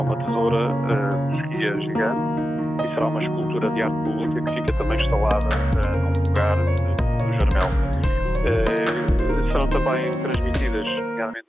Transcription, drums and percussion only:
4.68 kick, closed hi-hat
4.99 closed hi-hat
5.31 cross-stick
5.41 closed hi-hat
5.52 clap, closed hi-hat
5.73 kick
5.83 closed hi-hat
6.15 closed hi-hat
6.25 closed hi-hat
6.36 closed hi-hat
6.78 closed hi-hat
6.99 kick, cross-stick, closed hi-hat
7.20 closed hi-hat
7.40 kick
7.51 kick, closed hi-hat
7.62 clap
7.72 kick, closed hi-hat
7.93 closed hi-hat
8.04 kick, closed hi-hat
8.35 closed hi-hat
8.67 cross-stick
8.77 closed hi-hat
8.88 clap, closed hi-hat
9.08 kick
9.19 closed hi-hat
9.51 closed hi-hat
9.61 closed hi-hat
9.71 closed hi-hat
10.13 closed hi-hat
10.34 kick, cross-stick, closed hi-hat
10.55 kick, snare

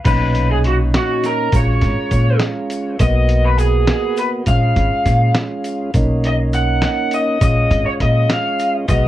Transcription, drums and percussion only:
0.05 kick, closed hi-hat, crash, shaker
0.35 closed hi-hat, shaker
0.64 closed hi-hat
0.94 snare, closed hi-hat
1.24 snare, closed hi-hat, shaker
1.52 kick, closed hi-hat, shaker
1.81 kick, snare, closed hi-hat, shaker
2.11 kick, closed hi-hat, shaker
2.40 snare, closed hi-hat
2.70 closed hi-hat, shaker
2.99 kick, closed hi-hat, shaker
3.29 closed hi-hat, shaker
3.58 closed hi-hat, shaker
3.88 snare, closed hi-hat
4.17 closed hi-hat, shaker
4.46 kick, closed hi-hat, shaker
4.76 kick, closed hi-hat, shaker
5.06 kick, snare, closed hi-hat, shaker
5.35 snare, closed hi-hat
5.64 closed hi-hat, shaker
5.94 kick, closed hi-hat, shaker
6.24 closed hi-hat, shaker
6.53 closed hi-hat, shaker
6.82 snare, closed hi-hat
7.11 closed hi-hat, shaker
7.41 kick, closed hi-hat, shaker
7.71 kick, closed hi-hat, shaker
8.00 kick, closed hi-hat
8.30 snare, closed hi-hat
8.59 closed hi-hat, shaker
8.88 kick, closed hi-hat, shaker

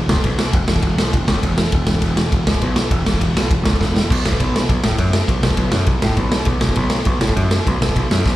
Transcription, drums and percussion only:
0.09 snare
0.16 kick
0.24 kick, ride
0.39 snare
0.53 kick, ride
0.68 snare
0.76 kick
0.82 kick, ride
0.98 snare
1.13 kick, ride
1.28 snare
1.36 kick
1.43 kick, ride
1.58 snare
1.72 kick, ride
1.87 snare
1.95 kick
2.02 kick, ride
2.17 snare
2.32 kick, ride
2.47 snare
2.54 kick
2.62 kick, ride
2.76 snare
2.91 kick, ride
3.06 snare
3.14 kick
3.21 kick, ride
3.37 snare
3.51 kick, ride
3.65 snare
3.73 kick
3.81 kick, snare
3.97 snare
4.10 kick, crash
4.26 snare
4.33 kick
4.40 kick, ride
4.56 snare
4.69 kick, ride
4.84 snare
4.91 kick
4.98 kick, ride
5.13 snare
5.28 kick, ride
5.43 snare
5.51 kick
5.57 kick, ride
5.72 snare
5.86 kick, ride
6.02 snare
6.09 kick
6.17 kick, ride
6.32 snare
6.45 kick, ride
6.61 snare
6.69 kick
6.76 kick, ride
6.90 snare
7.05 kick, ride
7.21 snare
7.29 kick
7.37 kick, ride
7.51 snare
7.67 kick, ride
7.82 snare
7.89 kick
7.96 kick, ride
8.11 snare
8.25 kick, snare

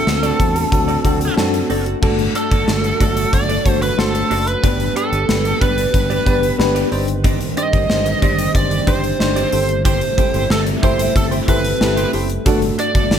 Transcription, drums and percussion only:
0.07 snare
0.23 closed hi-hat
0.40 kick, closed hi-hat
0.56 closed hi-hat
0.72 kick, closed hi-hat
0.89 closed hi-hat
1.05 kick, closed hi-hat
1.21 closed hi-hat
1.38 snare
1.54 closed hi-hat
1.70 open hi-hat
1.86 closed hi-hat
2.03 kick, crash
2.19 closed hi-hat
2.35 closed hi-hat
2.52 kick, closed hi-hat
2.68 snare
2.84 closed hi-hat
3.01 kick, closed hi-hat
3.17 closed hi-hat
3.33 kick, closed hi-hat
3.50 closed hi-hat
3.66 kick, closed hi-hat
3.82 closed hi-hat
3.99 snare
4.15 closed hi-hat
4.31 open hi-hat
4.47 closed hi-hat
4.64 kick, closed hi-hat
4.80 closed hi-hat
4.96 closed hi-hat
5.13 closed hi-hat
5.29 snare
5.45 closed hi-hat
5.61 kick, closed hi-hat
5.78 closed hi-hat
5.94 kick, closed hi-hat
6.11 closed hi-hat
6.26 kick, closed hi-hat
6.43 closed hi-hat
6.60 snare
6.76 closed hi-hat
6.92 open hi-hat
7.08 closed hi-hat
7.24 kick, closed hi-hat
7.41 closed hi-hat
7.57 closed hi-hat
7.73 kick, closed hi-hat
7.90 snare
8.06 closed hi-hat
8.22 kick, closed hi-hat
8.39 closed hi-hat
8.55 kick, closed hi-hat
8.71 closed hi-hat
8.87 kick, closed hi-hat
9.04 closed hi-hat
9.20 snare
9.36 closed hi-hat
9.52 open hi-hat
9.69 closed hi-hat
9.85 kick, closed hi-hat
10.01 closed hi-hat
10.18 kick, closed hi-hat
10.34 closed hi-hat
10.50 snare
10.67 closed hi-hat
10.83 kick, closed hi-hat
10.99 closed hi-hat
11.16 kick, closed hi-hat
11.32 closed hi-hat
11.48 kick, closed hi-hat
11.65 closed hi-hat
11.81 snare
11.97 closed hi-hat
12.13 open hi-hat
12.30 closed hi-hat
12.46 kick, closed hi-hat
12.62 closed hi-hat
12.79 closed hi-hat
12.95 kick, closed hi-hat
13.11 snare

